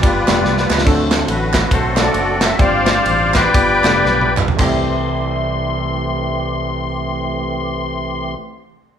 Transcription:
0.02 fingered electric bass G1, grand piano G2 G3 B3 D4 F4 G4, tonewheel organ F3 G3 B3 D4 G4, accordion F4 B4 D5, kick, ride
0.27 fingered electric bass F1, grand piano G3 B3 D4 F4 G4, snare, clap, ride
0.45 fingered electric bass C2, snare
0.58 snare
0.70 fingered electric bass C#2, snare, clap
0.78 snare
0.85 fingered electric bass D2, grand piano D3 A3 C4 D4 F#4 A4, tonewheel organ F#3 A3 C4 D4 A4, kick, crash
1.11 snare, clap, ride
1.28 fingered electric bass A1, accordion F#4 B4, ride
1.53 kick, snare, clap, ride
1.71 fingered electric bass B1, accordion F#4 A4 C5, kick, ride
1.96 grand piano A3 C4 D4 F#4 A4, accordion F#4 A4 D5, snare, clap, ride
2.14 fingered electric bass F#1, ride
2.41 accordion E5, snare, clap, ride
2.59 fingered electric bass G1, grand piano G2 G3 C4 D4 F4 G4, tonewheel organ F3 G3 C4 D4 G4, accordion C5 D5 F5, kick, ride
2.86 snare, clap, ride
3.06 fingered electric bass A1, ride
3.34 accordion B4 D5 G5, kick, snare, clap, ride
3.54 fingered electric bass G1, grand piano G2 G3 B3 D4 F4 G4, tonewheel organ F3 G3 B3 D4 G4, kick, ride
3.84 fingered electric bass F1, grand piano G3 B3 D4 F4 A4, snare, clap, ride
4.05 fingered electric bass B1, snare
4.21 high tom
4.37 clap, mid tom
4.48 floor tom
4.57 fingered electric bass C2, grand piano C2 A3 C4 E4, tonewheel organ E3 A3 C4 G4, accordion C6, kick, clap, crash
4.61 grand piano G4

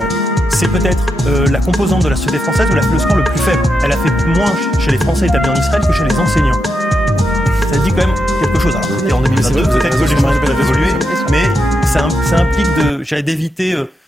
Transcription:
Already playing: analog synth pad D#3 G#3 A#3 F4 G#4, muted trumpet A#4
0.10 open hi-hat, high conga, low conga, shaker
0.26 shaker
0.37 kick, low conga, shaker
0.53 cross-stick, mid tom, shaker
0.64 log drum bass G#1, cross-stick, open hi-hat, high conga, shaker
0.80 high conga, shaker
0.91 kick, low conga, shaker
1.07 cross-stick, shaker
1.19 log drum bass A#1, analog synth pad C4 C#4 F4, open hi-hat, shaker
1.35 shaker
1.46 log drum bass A#1, kick, shaker
1.62 shaker
1.73 cross-stick, open hi-hat, high conga, shaker
1.89 log drum bass C2, high conga, shaker
2.01 kick, shaker
2.17 shaker
2.28 muted trumpet A#4, cross-stick, open hi-hat, high conga, low conga, shaker
2.44 shaker
2.55 kick, low conga, shaker
2.71 mid tom, shaker
2.82 log drum bass A#1, open hi-hat, high conga, shaker
2.98 muted trumpet D#5, high conga, shaker
3.10 log drum bass C2, kick, low conga, shaker
3.26 cross-stick, shaker
3.37 log drum bass C2, muted trumpet C#5, open hi-hat, shaker
3.53 log drum bass A#1, shaker
3.64 log drum bass A#1, muted trumpet C5, kick, shaker
3.80 shaker
3.92 muted trumpet A#4, open hi-hat, high conga, shaker
4.07 log drum bass A#1, cross-stick, high conga, shaker
4.19 kick, shaker
4.34 high conga, shaker
4.46 open hi-hat, high conga, low conga, shaker
4.62 shaker
4.73 kick, low conga, shaker
4.89 cross-stick, mid tom, shaker
5.00 log drum bass C2, cross-stick, open hi-hat, high conga, shaker
5.17 high conga, shaker
5.28 muted trumpet F5, kick, low conga, shaker
5.44 cross-stick, shaker
5.55 log drum bass C#2, open hi-hat, high conga, shaker
5.71 muted trumpet D#5, shaker
5.82 log drum bass F1, analog synth pad F3 D#4 G4, muted trumpet D#5, kick, shaker
5.98 shaker
6.10 muted trumpet C5, cross-stick, open hi-hat, high conga, shaker
6.25 log drum bass G#1, high conga, shaker
6.37 kick, shaker
6.53 shaker
6.64 muted trumpet D#5, cross-stick, open hi-hat, high conga, low conga, shaker
6.80 shaker
6.91 kick, low conga, shaker
7.07 mid tom, shaker
7.18 log drum bass F1, muted trumpet A#4, open hi-hat, high conga, shaker
7.35 high conga, shaker
7.46 log drum bass G#1, kick, low conga, shaker
7.62 cross-stick, shaker
7.73 log drum bass G#1, muted trumpet A#4, open hi-hat, shaker
7.89 log drum bass F1, muted trumpet C5, shaker
8.01 log drum bass F1, kick, shaker
8.16 shaker
8.28 open hi-hat, high conga, shaker
8.43 log drum bass F1, cross-stick, high conga, shaker
8.55 kick, shaker
8.71 shaker
8.83 open hi-hat, high conga, low conga, shaker
8.98 shaker
9.09 kick, low conga, shaker
9.25 cross-stick, mid tom, shaker
9.37 log drum bass G#1, cross-stick, open hi-hat, high conga, shaker
9.53 high conga, shaker
9.64 muted trumpet D#5, kick, low conga, shaker
9.80 cross-stick, shaker
9.92 log drum bass A#1, analog synth pad C4 C#4 F4, open hi-hat, shaker
10.08 muted trumpet C5, shaker
10.19 log drum bass A#1, muted trumpet C5, kick, shaker
10.35 shaker
10.46 muted trumpet A#4, cross-stick, open hi-hat, high conga, shaker
10.62 log drum bass C2, high conga, shaker
10.73 kick, shaker
10.89 shaker
11.01 muted trumpet C5, cross-stick, open hi-hat, high conga, low conga, shaker
11.17 shaker
11.28 muted trumpet A#4, kick, low conga, shaker
11.44 mid tom, shaker
11.55 log drum bass A#1, muted trumpet G#4, open hi-hat, high conga, shaker
11.71 high conga, shaker
11.82 log drum bass C2, kick, low conga, shaker
11.99 cross-stick, shaker
12.10 log drum bass C2, muted trumpet A#4, open hi-hat, shaker
12.26 log drum bass A#1, shaker
12.37 log drum bass C2, analog synth pad G#3 A#3 E4, kick, shaker
12.53 shaker
12.64 open hi-hat, high conga, shaker
12.80 log drum bass C2, cross-stick, high conga, shaker

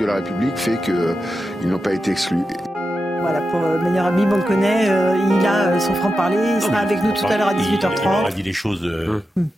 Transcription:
0.04 bassoon F2, french horn F3, clarinet C4, oboe G#4, flute F5
0.96 french horn A#3
1.41 french horn G#3
1.85 french horn G3, bassoon G4
2.31 french horn F3
2.74 french horn F3, clarinet C4, bassoon G#4, oboe F5, flute G#5
2.97 oboe G#5
3.19 oboe F5
3.39 oboe G#5
3.62 oboe F5
3.82 oboe G#5
4.04 bassoon C5, oboe F5
4.25 oboe G#5
4.46 bassoon A#4, oboe F5
4.68 oboe G#5
4.88 bassoon G#4, oboe F5
5.09 oboe G#5
5.30 french horn F3, bassoon A#4, oboe D#5
5.51 bassoon G4, oboe G#5
5.71 bassoon G#4, oboe D#5
5.94 oboe G#5
6.13 bassoon D#4, oboe D#5
6.36 oboe G#5
6.59 oboe D#5
6.81 oboe G#5
7.01 bassoon G#4, oboe D#5
7.23 oboe G#5
7.43 oboe D#5
7.62 oboe G#5
7.82 french horn C#3, clarinet C#4, bassoon A#4, oboe F5, flute G#5
8.03 oboe G#5
8.22 oboe A#5

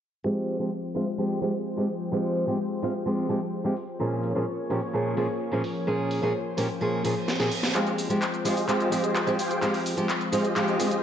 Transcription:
0.24 steel-string acoustic guitar F3 G#3 C4 G4, analog synth pad F3 G#3 C4 G4 C5
0.48 open hi-hat
0.59 steel-string acoustic guitar F3 G#3 C4 G4
0.95 steel-string acoustic guitar F3 G#3 C4 F4, open hi-hat
1.18 steel-string acoustic guitar F3 G#3 C4 G4
1.42 steel-string acoustic guitar F3 G#3 C4 G4, open hi-hat
1.77 steel-string acoustic guitar F3 G#3 C4 G4
1.89 open hi-hat
2.12 steel-string acoustic guitar F3 G#3 C4 G4
2.36 open hi-hat
2.47 steel-string acoustic guitar F3 G#3 C4 G4
2.82 steel-string acoustic guitar F3 G#3 C4 F4, open hi-hat
3.06 steel-string acoustic guitar F3 G#3 C4 G4
3.29 steel-string acoustic guitar F3 G#3 C4 G4, open hi-hat
3.64 steel-string acoustic guitar F3 G#3 C4 G4
3.77 open hi-hat
3.99 steel-string acoustic guitar A#2 F3 A#3 C#4 G#4, analog synth pad F3 A#3 C#4 G#4 C#5
4.23 open hi-hat
4.35 steel-string acoustic guitar A#2 F3 A#3 C#4 G#4
4.70 steel-string acoustic guitar A#2 F3 A#3 C#4 G4, open hi-hat
4.93 steel-string acoustic guitar A#2 F3 A#3 C#4 G#4
5.17 steel-string acoustic guitar A#2 F3 A#3 C#4 G#4, open hi-hat
5.52 steel-string acoustic guitar A#2 F3 A#3 C#4 G#4
5.64 open hi-hat
5.87 steel-string acoustic guitar A#2 F3 A#3 C#4 G#4, analog synth pad C5
6.11 open hi-hat
6.22 steel-string acoustic guitar A#2 F3 A#3 C#4 G#4
6.57 steel-string acoustic guitar A#2 F3 A#3 C#4 G4, open hi-hat
6.81 steel-string acoustic guitar A#2 F3 A#3 C#4 G#4, reverse cymbal
7.04 steel-string acoustic guitar A#2 F3 A#3 C#4 G#4, open hi-hat
7.28 snare
7.39 steel-string acoustic guitar A#2 F3 A#3 C#4 G#4, snare
7.51 open hi-hat
7.63 snare
7.74 steel-string acoustic guitar F3 G#3 C4 G4, analog synth pad F3 G#3 C4 C5 G5, supersaw synth F4 G4 G#4 C5 F5, clap, closed hi-hat, riser, shaker
7.87 closed hi-hat, shaker
7.98 open hi-hat, shaker
8.09 steel-string acoustic guitar F3 G#3 C4 G4, closed hi-hat, shaker
8.22 clap, closed hi-hat, shaker
8.34 closed hi-hat, shaker
8.45 steel-string acoustic guitar F3 G#3 C4 F4, supersaw synth F4 G4 G#4 C5 D#5, open hi-hat, shaker
8.57 open hi-hat, shaker
8.68 steel-string acoustic guitar F3 G#3 C4 G4, supersaw synth F4 G4 G#4 C5 F5, clap, closed hi-hat, shaker
8.80 supersaw synth F4 G4 G#4 C5 D#5, closed hi-hat, shaker
8.92 steel-string acoustic guitar F3 G#3 C4 G4, open hi-hat, shaker
9.04 closed hi-hat, shaker
9.16 clap, closed hi-hat, shaker
9.27 steel-string acoustic guitar F3 G#3 C4 G4, closed hi-hat, shaker
9.39 supersaw synth F4 G4 G#4 C5 G5, open hi-hat, shaker
9.51 closed hi-hat, shaker
9.62 steel-string acoustic guitar F3 G#3 C4 G4, supersaw synth F4 G4 G#4 C5 F5, analog synth pad F4, clap, closed hi-hat, shaker
9.74 open hi-hat, shaker
9.86 open hi-hat, shaker
9.97 steel-string acoustic guitar F3 G#3 C4 G4, closed hi-hat, shaker
10.09 clap, closed hi-hat, shaker
10.21 closed hi-hat, shaker
10.32 steel-string acoustic guitar F3 G#3 C4 F4, supersaw synth F4 G4 G#4 C5 D#5, open hi-hat, shaker
10.45 closed hi-hat, shaker
10.56 steel-string acoustic guitar F3 G#3 C4 G4, supersaw synth F4 G4 G#4 C5 F5, clap, closed hi-hat, shaker
10.68 supersaw synth F4 G4 G#4 C5 D#5, closed hi-hat, shaker
10.79 steel-string acoustic guitar F3 G#3 C4 G4, open hi-hat, shaker
10.91 closed hi-hat, shaker

